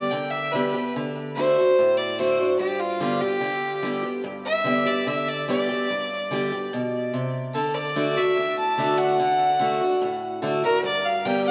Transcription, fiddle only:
0.00 0.13 D5 medium
0.11 0.33 G5 medium
0.31 0.54 E5 medium
0.53 0.93 B4 medium
1.36 1.99 C5 loud
1.98 2.20 D5 medium
2.19 2.59 C5 medium
2.60 2.82 G4 medium
2.80 3.23 F4 medium
3.21 4.02 G4 loud
4.46 4.88 E5 loud
4.87 5.10 D5 medium
5.08 5.30 E5 medium
5.29 5.48 D5 medium
5.50 6.69 D5 medium
7.54 7.76 A4 medium
7.75 8.19 D5 medium
8.18 8.57 E5 medium
8.59 9.00 A5 medium
8.98 10.19 F#5 loud
10.64 10.84 A#4 loud
10.85 11.07 D5 loud
11.05 11.27 F5 loud
11.26 11.46 G5 loud
11.47 11.50 G5 loud

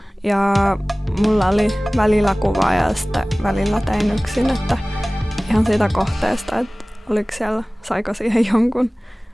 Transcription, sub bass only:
0.55 2.27 G1 loud
2.28 3.26 G1 medium
3.25 3.31 A#1 medium
3.31 5.03 G1 loud
5.04 5.57 G1 medium
5.56 5.92 G2 medium
5.90 6.06 G1 medium
6.07 6.23 G1 loud

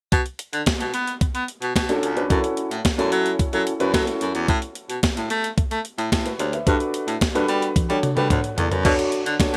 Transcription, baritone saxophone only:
0.12 0.22 B2 loud
0.53 0.62 D3 medium
0.80 0.90 B2 medium
0.94 1.13 B3 medium
1.21 1.27 B3 soft
1.35 1.44 B3 medium
1.62 1.72 B2 medium
1.76 2.04 B2 medium
2.03 2.22 C#2 medium
2.30 2.40 F#2 loud
2.71 2.81 A2 medium
2.98 3.08 F#2 medium
3.12 3.31 F#3 loud
3.39 3.45 F#3 soft
3.53 3.62 F#3 medium
3.80 3.90 F#2 medium
3.94 4.03 F#3 loud
4.21 4.31 F#2 medium
4.35 4.44 E2 medium
4.49 4.58 A2 loud
4.89 4.99 B2 medium
5.17 5.26 A2 medium
5.30 5.49 A3 loud
5.58 5.63 A3 soft
5.71 5.80 A3 medium
5.98 6.08 A2 medium
6.12 6.31 A2 medium
6.39 6.58 D2 medium
6.67 6.76 G2 loud
7.07 7.17 A2 medium
7.35 7.44 G2 medium
7.48 7.67 G3 medium
7.89 7.99 G3 medium
8.17 8.26 G3 medium
8.30 8.40 D2 medium
8.57 8.67 E2 medium
8.71 8.81 F#2 medium
8.85 8.94 B2 loud
9.26 9.35 D3 medium
9.53 9.56 B2 medium

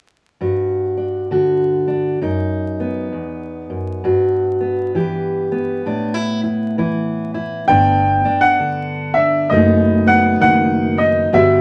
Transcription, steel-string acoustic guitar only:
0.41 2.23 G2 soft
0.41 1.31 F#4 soft
0.97 1.86 D4 soft
1.31 2.22 D3 soft
1.31 2.19 F#4 soft
1.88 2.18 D4 soft
2.21 3.12 F#2 medium
2.21 4.01 D#4 medium
2.80 4.59 B3 soft
3.12 3.69 E2 soft
3.70 4.05 F#2 soft
4.04 5.85 G2 medium
4.04 4.95 F#4 soft
4.60 5.51 B3 soft
4.95 5.82 E3 soft
4.95 5.83 G4 soft
5.52 7.67 B3 soft
5.86 7.64 A2 medium
5.86 6.14 D4 medium
6.14 6.43 E4 soft
6.44 6.78 E4 soft
6.78 7.65 E3 soft
6.78 7.33 E4 soft
7.34 7.65 E4 soft
7.68 9.51 G2 medium
7.68 9.52 B3 soft
7.68 8.24 D4 medium
8.25 9.16 D4 soft
8.59 9.51 D3 soft
9.17 9.47 D4 medium
9.52 11.29 F#2 medium
9.52 11.29 A3 soft
9.52 10.06 B3 soft
9.52 10.96 D#4 medium
10.06 11.34 B3 soft
10.41 11.28 D#3 soft
10.97 11.28 D#4 medium
11.32 11.60 G2 medium
11.32 11.60 G3 soft
11.32 11.60 B3 soft
11.32 11.60 F#4 medium

